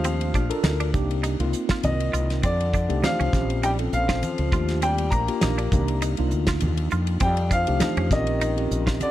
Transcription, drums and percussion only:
0.04 hi-hat pedal, ride, muted conga
0.21 ride
0.34 kick, hi-hat pedal, muted conga
0.51 ride
0.64 snare, hi-hat pedal, ride, high conga
0.80 ride
0.94 kick, hi-hat pedal, muted conga, high conga, low conga
1.11 ride
1.24 hi-hat pedal, ride, muted conga
1.40 ride
1.53 hi-hat pedal
1.69 kick, snare, ride
1.83 hi-hat pedal, ride, high conga, low conga
2.00 ride
2.14 hi-hat pedal
2.30 snare, ride
2.43 kick, hi-hat pedal, ride, muted conga
2.61 ride
2.74 kick, hi-hat pedal, muted conga
2.90 ride
3.04 snare, hi-hat pedal, ride, high conga
3.20 ride
3.33 kick, snare, hi-hat pedal, muted conga, high conga
3.50 ride
3.63 hi-hat pedal, ride, muted conga
3.79 ride
3.93 hi-hat pedal
4.09 kick, snare, ride
4.23 hi-hat pedal, ride, high conga
4.38 ride
4.52 kick, hi-hat pedal
4.68 snare, ride
4.82 hi-hat pedal, ride, muted conga
4.98 ride
5.11 kick, hi-hat pedal, muted conga
5.28 ride
5.41 snare, hi-hat pedal, ride, high conga
5.58 ride
5.72 kick, hi-hat pedal, muted conga, high conga, low conga
5.88 ride
6.02 hi-hat pedal, ride, muted conga
6.17 ride
6.31 hi-hat pedal
6.47 kick, snare, ride
6.60 hi-hat pedal, ride, high conga, low conga
6.77 ride
6.91 hi-hat pedal
7.07 ride
7.20 kick, hi-hat pedal, ride, muted conga
7.37 ride
7.51 kick, hi-hat pedal, muted conga
7.67 ride
7.80 snare, hi-hat pedal, ride, high conga
7.97 ride
8.11 kick, snare, hi-hat pedal, muted conga, high conga
8.27 ride
8.41 hi-hat pedal, ride, muted conga
8.58 ride
8.71 hi-hat pedal
8.87 kick, snare, ride
9.00 hi-hat pedal, ride, high conga

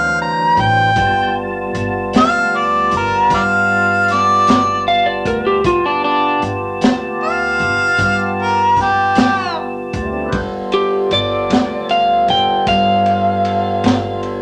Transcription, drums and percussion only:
0.57 kick, closed hi-hat
0.96 kick, closed hi-hat
1.75 closed hi-hat
2.13 snare, closed hi-hat
2.91 closed hi-hat
3.30 kick, closed hi-hat
4.08 snare, closed hi-hat
4.47 snare, closed hi-hat
5.25 kick, closed hi-hat
5.64 kick, closed hi-hat
6.42 closed hi-hat
6.81 snare, closed hi-hat
7.59 closed hi-hat
7.98 kick, closed hi-hat
8.77 kick, snare, closed hi-hat
9.15 snare, closed hi-hat
9.93 kick, closed hi-hat
10.32 kick, ride
10.72 ride
11.11 ride
11.50 snare, ride
11.89 ride
12.28 ride
12.67 kick, ride
13.06 ride
13.45 ride
13.84 snare, ride
14.23 ride

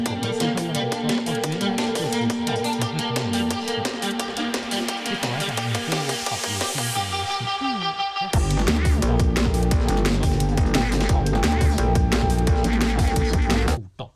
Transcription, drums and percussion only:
0.06 kick, closed hi-hat
0.23 closed hi-hat
0.40 snare, closed hi-hat
0.57 kick, closed hi-hat, open hi-hat
0.75 closed hi-hat
0.92 kick, closed hi-hat
1.09 snare, closed hi-hat
1.18 kick, snare
1.26 closed hi-hat, open hi-hat
1.35 closed hi-hat
1.44 kick, closed hi-hat
1.52 snare, closed hi-hat
1.61 snare, closed hi-hat
1.78 snare, closed hi-hat
1.87 closed hi-hat
1.95 kick, open hi-hat
2.04 snare
2.13 closed hi-hat
2.21 closed hi-hat
2.30 kick, closed hi-hat
2.47 closed hi-hat
2.56 closed hi-hat
2.64 open hi-hat
2.73 closed hi-hat
2.82 kick, closed hi-hat
2.99 closed hi-hat
3.16 kick, snare, closed hi-hat
3.33 closed hi-hat, open hi-hat
3.51 kick, closed hi-hat
3.68 closed hi-hat
3.85 kick, snare, closed hi-hat
3.94 snare
4.02 closed hi-hat, open hi-hat
4.11 closed hi-hat
4.19 kick, closed hi-hat
4.28 snare
4.37 snare, closed hi-hat
4.54 kick, snare, closed hi-hat
4.63 closed hi-hat
4.71 open hi-hat
4.80 snare
4.88 kick, closed hi-hat
4.97 closed hi-hat
5.06 closed hi-hat
5.14 closed hi-hat
5.23 kick, snare, closed hi-hat
5.40 closed hi-hat, open hi-hat
5.49 closed hi-hat
5.57 kick, closed hi-hat
5.75 kick, closed hi-hat
5.92 kick, snare, closed hi-hat
6.09 kick, closed hi-hat, open hi-hat
6.26 kick, closed hi-hat
6.44 kick, closed hi-hat
6.61 kick, snare, closed hi-hat
6.70 snare
6.78 kick, closed hi-hat, open hi-hat
6.87 closed hi-hat
8.33 kick, closed hi-hat, crash
8.51 closed hi-hat
8.59 snare
8.68 snare, closed hi-hat
8.76 snare
8.85 kick, closed hi-hat, open hi-hat
9.02 closed hi-hat
9.20 kick, closed hi-hat
9.37 snare, closed hi-hat
9.45 kick, snare
9.54 closed hi-hat, open hi-hat
9.63 closed hi-hat
9.71 kick, closed hi-hat
9.80 snare
9.88 snare, closed hi-hat
9.97 snare
10.06 snare, closed hi-hat
10.14 snare, closed hi-hat
10.23 kick, open hi-hat
10.32 snare
10.40 closed hi-hat
10.49 closed hi-hat
10.57 kick, closed hi-hat
10.66 closed hi-hat
10.75 snare, closed hi-hat
10.92 snare, closed hi-hat, open hi-hat
11.01 snare, closed hi-hat
11.09 kick, closed hi-hat
11.26 closed hi-hat
11.35 snare
11.44 snare, closed hi-hat
11.52 snare
11.61 kick, closed hi-hat, open hi-hat
11.78 closed hi-hat
11.95 kick, closed hi-hat
12.13 snare, closed hi-hat
12.21 kick, snare
12.30 closed hi-hat, open hi-hat
12.39 closed hi-hat
12.47 kick, closed hi-hat
12.56 snare
12.64 snare, closed hi-hat
12.73 snare
12.82 snare, closed hi-hat
12.90 snare, closed hi-hat
12.99 kick, open hi-hat
13.07 snare, closed hi-hat
13.16 kick, closed hi-hat
13.25 closed hi-hat
13.33 kick, closed hi-hat
13.42 closed hi-hat
13.51 snare, closed hi-hat
13.68 snare, closed hi-hat, open hi-hat

